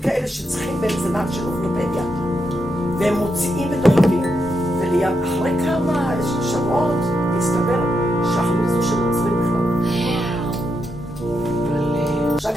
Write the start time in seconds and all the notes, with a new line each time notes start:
0.41 F2 F3 A#3 D4 A#4
3.20 C4 D#4 A4
5.76 A#1 F3 D4 A#4
7.04 A#3
11.21 A#1 A#2 D4 A#4
11.69 D3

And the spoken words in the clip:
כאלה שצריכים באיזה נעל של אורתופדיה. והם מוציאים ודוחפים, ואחרי כמה שבועות הסתבר שהחנות הזו של נוצרים בכלל. וואו. עכשיו